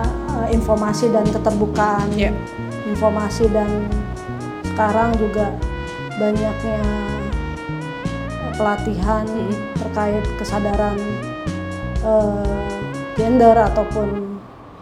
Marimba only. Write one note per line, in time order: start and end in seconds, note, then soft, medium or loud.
0.04 0.21 F4 medium
0.28 0.45 C#4 medium
0.52 0.86 F#4 medium
1.00 1.17 D#4 medium
1.25 1.59 D#4 medium
1.73 1.90 F#4 medium
1.98 2.15 D#4 medium
2.22 2.56 F4 medium
2.70 2.87 C#4 medium
2.94 3.28 C#4 medium
3.43 3.60 F4 medium
3.67 3.84 C#4 medium
3.91 4.25 F#4 medium
4.40 4.57 D#4 medium
4.64 4.98 D#4 medium
5.13 5.30 F#4 medium
5.37 5.54 D#4 medium
5.61 5.95 F4 medium
6.10 6.27 C#4 medium
6.34 6.68 C#4 medium
6.84 7.00 F4 medium
7.08 7.25 C#4 medium
7.32 7.66 D#4 medium
7.81 7.98 C#4 medium
8.05 8.39 C#4 medium
8.54 8.71 F#4 medium
8.78 8.95 D#4 medium
9.03 9.37 F4 medium
9.52 9.69 C#4 medium
9.76 10.10 C#4 medium
10.24 10.41 F4 medium
10.49 10.66 C#4 medium
10.73 11.07 F#4 medium
11.22 11.39 D#4 medium
11.46 11.80 D#4 medium
11.95 12.12 F#4 medium
12.20 12.37 D#4 medium
12.44 12.78 F4 medium
12.93 13.10 C#4 medium
13.17 13.51 C#4 medium
13.66 13.83 F4 medium
13.91 14.08 C#4 medium
14.16 14.20 D#4 medium